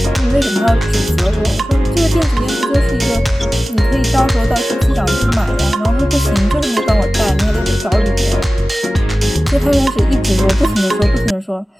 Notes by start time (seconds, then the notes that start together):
Already playing: A#4
0.04 F#3 A#3 C#4 F4 F#4 A#4 C#5 D#5, closed hi-hat
0.16 kick, clap, closed hi-hat
0.30 F#1, closed hi-hat
0.42 F#4, open hi-hat
0.55 F#3 A#3 C#4 F4 A#4, closed hi-hat
0.67 G#1 D#4 F#4 G#4 C5, kick, closed hi-hat
0.82 clap, closed hi-hat
0.93 F#3 G#3 C4 D#4 G#4, muted clean electric guitar stroke, open hi-hat
1.08 D#2, closed hi-hat
1.19 kick, clap, closed hi-hat
1.33 F#3 G#3 C4 D#4 G#4, muted clean electric guitar stroke, closed hi-hat
1.45 G#1, kick, open hi-hat
1.59 muted clean electric guitar stroke, closed hi-hat, high woodblock
1.71 F#3 G#3 C4 D#4 F#4 G#4 C5, kick, closed hi-hat
1.85 G#1, closed hi-hat
1.97 open hi-hat
2.11 D#4 F#4 G#4 C5, closed hi-hat
2.23 kick, clap, closed hi-hat
2.36 G#1 F#3 G#3 C4 D#4 G#4, closed hi-hat, high woodblock
2.48 G#3 A#3 C#4 F4 F#4 A#4, open hi-hat
2.63 G#4, closed hi-hat, high woodblock
2.74 A#1 F4 G#4 A#4 C#5, kick, closed hi-hat
2.89 closed hi-hat
3.00 G#3 A#3 C#4 F4 A#4 C#5, open hi-hat
3.15 F1, closed hi-hat
3.26 kick, clap, closed hi-hat
3.40 G#3 A#3 C#4 F4 A#4, closed hi-hat
3.52 A#1, open hi-hat
3.66 muted clean electric guitar stroke, closed hi-hat
3.77 G#3 A#3 C#4 F4 G#4 A#4 C#5, muted fingered electric bass stroke, kick, closed hi-hat
3.92 A#1, closed hi-hat
4.04 open hi-hat
4.18 G#3 A#3 C#4 F4 G#4 A#4 C#5, closed hi-hat
4.30 A#4, kick, clap, closed hi-hat
4.44 A#1, closed hi-hat
4.55 F4 G#4 C5 C#5, open hi-hat
4.69 G#3 C4 C#4 F4 C5, closed hi-hat
4.81 C#2 G#4, kick, closed hi-hat
4.96 closed hi-hat
5.07 G#3 C4 C#4 F4 C5, open hi-hat
5.21 G#1, closed hi-hat
5.33 kick, clap, closed hi-hat
5.47 G#3 C4 C#4 F4 C5, muted clean electric guitar stroke, closed hi-hat
5.59 C#2, open hi-hat
5.73 muted clean electric guitar stroke, closed hi-hat, high woodblock
5.84 G#3 C#4 F4 G#4 C5 C#5 C6, kick, closed hi-hat
5.99 C#2, closed hi-hat
6.11 open hi-hat
6.25 G#3 C4 C#4 F4 G#4 C5 C#5 D#5, closed hi-hat
6.37 kick, clap, closed hi-hat
6.51 C#2, closed hi-hat, high woodblock
6.62 G#4, open hi-hat
6.76 G#3 C4 C#4 F4 C5, closed hi-hat, high woodblock
6.88 F#1 F4 F#4 A#4 C#5, kick, closed hi-hat
7.02 closed hi-hat
7.14 F#3 A#3 C#4 F4 G#4 A#4, muted clean electric guitar stroke, open hi-hat
7.28 C#2, closed hi-hat
7.40 F#4, kick, clap, closed hi-hat
7.54 F#3 A#3 C#4 F4 A#4, muted clean electric guitar stroke, closed hi-hat
7.66 F#1, open hi-hat
7.80 muted clean electric guitar stroke, closed hi-hat
7.91 F#3 A#3 C#4 F4 F#4 A#4 C#5 F5, muted fingered electric bass stroke, kick, closed hi-hat
8.06 F#1, closed hi-hat
8.17 open hi-hat
8.31 F#3 A#3 C#4 F4 F#4 A#4 C#5 D#5, closed hi-hat
8.43 kick, clap, closed hi-hat
8.58 F#1, closed hi-hat
8.69 A#4, open hi-hat
8.83 F#3 A#3 C#4 F4 A#4, closed hi-hat
8.94 G#1 D#4 F#4 G#4 C5, kick, closed hi-hat
9.10 clap, closed hi-hat
9.21 F#3 G#3 C4 D#4 G#4, muted clean electric guitar stroke, open hi-hat
9.35 D#2, closed hi-hat
9.47 kick, clap, closed hi-hat
9.61 F#3 G#3 C4 D#4 G#4, muted clean electric guitar stroke, closed hi-hat
9.73 G#1, kick, open hi-hat
9.86 muted clean electric guitar stroke, closed hi-hat, high woodblock
9.98 F#3 G#3 C4 D#4 F#4 G#4 D#5, kick, closed hi-hat
10.13 G#1, closed hi-hat
10.25 open hi-hat
10.38 F#3 G#3 C4 D#4 F#4 G#4 C5, closed hi-hat
10.50 kick, clap, open hi-hat
10.64 G#2, closed hi-hat, high woodblock
10.76 F#4, open hi-hat
10.90 F#3 G#3 C4 D#4 G#4, closed hi-hat, high woodblock
11.01 A#1 F4 G#4 A#4 C#5, kick, closed hi-hat
11.16 closed hi-hat